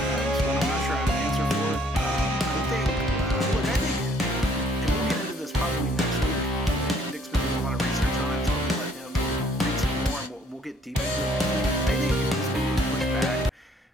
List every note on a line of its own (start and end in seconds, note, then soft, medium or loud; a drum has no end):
0.00 0.15 C#2 loud
0.00 0.60 C#3 medium
0.00 0.61 G#3 medium
0.00 0.62 C#4 loud
0.00 1.95 C#4 medium
0.00 0.16 G#4 medium
0.00 1.94 G#4 medium
0.00 0.17 C5 medium
0.00 1.95 D#5 medium
0.17 0.38 C#2 loud
0.17 0.59 G#4 medium
0.17 0.63 C#5 loud
0.17 crash medium
0.40 0.60 C#2 medium
0.40 kick medium
0.40 crash medium
0.61 1.03 C#2 loud
0.61 1.72 C#3 medium
0.61 1.73 G#3 medium
0.61 1.73 C#4 medium
0.61 1.04 C#5 medium
0.61 1.04 G5 loud
0.61 snare loud
0.61 crash medium
0.84 crash medium
1.07 1.27 C#2 loud
1.07 1.93 C#5 medium
1.07 1.96 F5 medium
1.07 kick loud
1.07 crash medium
1.29 1.49 C#2 loud
1.29 crash medium
1.50 1.72 G#2 loud
1.50 1.72 C#3 medium
1.50 1.72 G#3 medium
1.50 1.73 C#4 loud
1.50 snare loud
1.50 crash medium
1.73 1.94 C#2 loud
1.73 crash medium
1.95 2.17 C2 loud
1.95 2.61 C3 loud
1.95 2.62 G3 medium
1.95 3.74 C4 medium
1.95 2.63 C4 loud
1.95 3.74 G4 medium
1.95 3.74 C5 medium
1.95 2.81 D#5 medium
1.95 2.82 G5 loud
1.95 kick loud
1.95 crash medium
2.18 2.39 C2 medium
2.18 kick medium
2.18 crash medium
2.40 2.61 C2 medium
2.40 snare loud
2.40 crash medium
2.64 2.84 C2 medium
2.64 3.75 C3 medium
2.64 3.75 G3 medium
2.64 3.74 C4 loud
2.64 crash medium
2.86 3.06 C2 loud
2.86 3.49 G4 medium
2.86 3.50 C5 medium
2.86 kick loud
2.97 kick medium
3.08 3.29 G1 medium
3.08 kick medium
3.19 kick medium
3.30 3.51 G2 medium
3.30 kick medium
3.40 snare medium
3.52 3.73 C2 medium
3.52 3.73 C3 medium
3.52 3.74 G3 medium
3.52 3.73 C4 medium
3.52 kick loud
3.63 snare loud
3.75 3.96 C2 loud
3.75 3.96 C3 medium
3.75 3.97 G3 loud
3.75 3.98 C4 loud
3.75 10.03 C4 medium
3.75 7.32 G4 medium
3.75 10.03 D5 medium
3.75 kick loud
3.75 crash loud
3.98 4.20 C2 medium
3.98 4.16 C3 medium
3.98 4.16 G3 medium
3.98 open hi-hat medium
4.20 4.42 A#1 loud
4.20 4.43 A#2 medium
4.20 4.43 F3 medium
4.20 4.43 A#3 loud
4.20 snare loud
4.20 open hi-hat medium
4.43 4.85 C2 medium
4.43 4.87 C3 medium
4.43 4.88 G3 loud
4.43 4.88 C4 loud
4.43 kick loud
4.43 open hi-hat medium
4.66 open hi-hat medium
4.88 5.09 D2 loud
4.88 5.10 D3 loud
4.88 5.10 A3 loud
4.88 5.10 D4 loud
4.88 kick loud
4.88 open hi-hat medium
5.10 snare loud
5.10 open hi-hat medium
5.32 open hi-hat medium
5.55 5.76 C2 loud
5.55 5.76 C3 medium
5.55 5.77 G3 medium
5.55 5.77 C4 loud
5.55 kick loud
5.55 open hi-hat medium
5.77 5.99 C2 medium
5.77 5.96 C3 medium
5.77 5.96 G3 medium
5.77 open hi-hat medium
5.99 6.22 A#1 loud
5.99 6.22 A#2 loud
5.99 6.22 F3 loud
5.99 6.22 A#3 loud
5.99 snare loud
5.99 open hi-hat medium
6.22 6.64 C2 medium
6.22 6.67 C3 loud
6.22 6.67 G3 loud
6.22 6.67 C4 loud
6.22 kick loud
6.22 open hi-hat medium
6.44 open hi-hat medium
6.67 6.89 D2 medium
6.67 6.89 D3 medium
6.67 6.90 A3 loud
6.67 6.90 D4 loud
6.67 kick loud
6.67 open hi-hat medium
6.90 snare loud
6.90 open hi-hat medium
7.12 open hi-hat medium
7.34 7.56 C2 loud
7.34 7.56 C3 medium
7.34 7.56 G3 loud
7.34 7.57 C4 loud
7.34 10.03 F4 medium
7.34 kick loud
7.34 open hi-hat medium
7.57 7.79 C2 medium
7.57 7.75 C3 medium
7.57 7.76 G3 medium
7.57 open hi-hat medium
7.80 8.01 A#1 loud
7.80 8.03 A#2 medium
7.80 8.03 F3 loud
7.80 8.03 A#3 loud
7.80 snare loud
7.80 open hi-hat medium
8.02 8.45 C2 loud
8.02 8.47 C3 medium
8.02 8.47 G3 loud
8.02 8.48 C4 loud
8.02 kick loud
8.02 open hi-hat medium
8.25 open hi-hat medium
8.47 8.69 D2 loud
8.47 8.70 D3 loud
8.47 8.70 A3 loud
8.47 8.70 D4 loud
8.47 kick loud
8.47 open hi-hat medium
8.70 snare loud
8.70 open hi-hat medium
8.93 open hi-hat medium
9.15 9.36 C2 loud
9.15 9.38 C3 loud
9.15 9.38 G3 loud
9.15 9.39 C4 loud
9.15 kick loud
9.15 open hi-hat medium
9.38 9.60 C2 medium
9.38 9.57 C3 medium
9.38 9.58 G3 medium
9.38 open hi-hat medium
9.60 9.82 A#1 loud
9.60 9.83 A#2 loud
9.60 9.83 F3 loud
9.60 9.84 A#3 loud
9.60 snare loud
9.60 open hi-hat medium
9.83 10.04 C2 medium
9.83 10.06 C3 loud
9.83 10.06 G3 medium
9.83 10.06 C4 loud
9.83 kick loud
9.83 open hi-hat medium
10.06 kick loud
10.06 crash loud
10.96 11.17 C2 loud
10.96 11.65 C3 loud
10.96 11.64 G3 loud
10.96 13.49 C4 medium
10.96 11.63 C4 loud
10.96 13.49 G4 medium
10.96 12.76 C5 medium
10.96 11.86 D#5 loud
10.96 kick loud
10.96 crash loud
11.18 11.40 C2 medium
11.18 open hi-hat medium
11.40 11.83 C2 loud
11.40 snare loud
11.40 open hi-hat loud
11.63 12.75 C3 medium
11.63 12.76 G3 medium
11.63 12.78 C4 medium
11.63 kick medium
11.63 open hi-hat medium
11.87 12.08 C2 loud
11.87 12.10 C5 loud
11.87 kick loud
11.87 open hi-hat medium
12.08 12.30 C2 medium
12.08 12.32 A#4 medium
12.08 kick medium
12.08 open hi-hat medium
12.31 12.53 G2 loud
12.31 12.55 G4 medium
12.31 snare loud
12.31 open hi-hat loud
12.54 12.76 C2 medium
12.54 12.76 C3 medium
12.54 12.77 G3 medium
12.54 12.80 C4 loud
12.54 12.77 D#4 loud
12.54 open hi-hat medium
12.76 12.98 C2 loud
12.76 13.43 C3 medium
12.76 13.44 G3 loud
12.76 13.43 C4 loud
12.76 13.49 A#4 medium
12.76 kick loud
12.76 open hi-hat medium
13.01 13.21 C2 medium
13.01 13.22 C5 loud
13.01 open hi-hat medium
13.22 13.43 C2 loud
13.22 13.49 D#5 loud
13.22 snare loud
13.22 open hi-hat medium
13.44 13.49 C2 loud
13.44 13.49 G3 medium
13.44 13.49 C4 medium
13.44 kick loud
13.44 open hi-hat medium